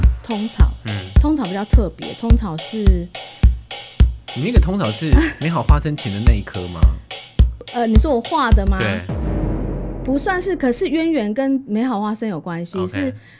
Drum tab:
HH |--o---o---o---o-|--o---o---o---o-|--o---o---o---o-|--o---o---o---o-|
BD |o---o---o---o---|o---o---o---o---|o---o---o---o---|o---o---o---oo--|

HH |----------------|
BD |----------------|